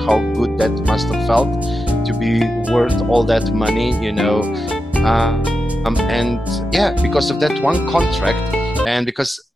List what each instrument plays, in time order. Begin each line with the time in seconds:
Already playing: upright bass D2, nylon-string guitar D3 E3 B3 D4
0.09 hollow-body jazz guitar G4, closed hi-hat, shaker
0.34 closed hi-hat
0.58 nylon-string guitar F3 A3 D4, kick, cross-stick, closed hi-hat, shaker
0.84 upright bass B1, nylon-string guitar B2, kick, closed hi-hat, shaker
0.88 hollow-body jazz guitar A4
1.11 hollow-body jazz guitar F4, closed hi-hat, shaker
1.36 nylon-string guitar F3 A3 D4, cross-stick, closed hi-hat, shaker
1.62 kick, closed hi-hat, shaker
1.87 upright bass A#1, nylon-string guitar A#2 G#3 D4, kick, cross-stick, closed hi-hat, shaker
2.12 closed hi-hat, shaker
2.38 hollow-body jazz guitar F4, closed hi-hat
2.64 hollow-body jazz guitar E4, kick, closed hi-hat, shaker
2.89 upright bass A1, nylon-string guitar A2 G3 C4 D4, kick, cross-stick, closed hi-hat, shaker
3.15 closed hi-hat, shaker
3.40 nylon-string guitar G3 C4 D4, closed hi-hat, shaker
3.66 hollow-body jazz guitar A4, kick, cross-stick, closed hi-hat, shaker
3.91 upright bass E2, nylon-string guitar E3, kick, closed hi-hat, shaker
4.16 nylon-string guitar G3 C4 D4, hollow-body jazz guitar G4, closed hi-hat, shaker
4.42 closed hi-hat, shaker
4.68 hollow-body jazz guitar A4, kick, cross-stick, closed hi-hat, shaker
4.93 upright bass E1, nylon-string guitar E3 A#3 D4 G4, hollow-body jazz guitar G4, kick, closed hi-hat, shaker
5.19 nylon-string guitar A#3 D4 G4, closed hi-hat, shaker
5.44 hollow-body jazz guitar A#4, cross-stick, closed hi-hat, shaker
5.70 kick, closed hi-hat, shaker
5.95 upright bass A1, nylon-string guitar A2 G3 C#4 E4, kick, cross-stick, closed hi-hat, shaker
5.99 hollow-body jazz guitar A4
6.21 closed hi-hat, shaker
6.46 nylon-string guitar G3 C#4 E4, closed hi-hat, shaker
6.72 hollow-body jazz guitar F4, kick, closed hi-hat, shaker
6.96 upright bass D2, nylon-string guitar D3 F3 C4, string section C5 E6 F6, kick, cross-stick, closed hi-hat, shaker
7.22 closed hi-hat, shaker
7.48 hollow-body jazz guitar G4, closed hi-hat
7.73 nylon-string guitar F3 C4 E4, kick, cross-stick, shaker
7.99 upright bass A1, nylon-string guitar A2, hollow-body jazz guitar A4, kick, closed hi-hat, shaker
8.24 nylon-string guitar F3 C4 E4, hollow-body jazz guitar A#4, closed hi-hat, shaker
8.50 hollow-body jazz guitar A4, closed hi-hat
8.75 nylon-string guitar C4 D#4 A4, kick, cross-stick, shaker
8.79 hollow-body jazz guitar C5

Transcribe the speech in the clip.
How good that must have felt to be worth all that money, you know. Uh, um, and yeah, because of that one contract, and because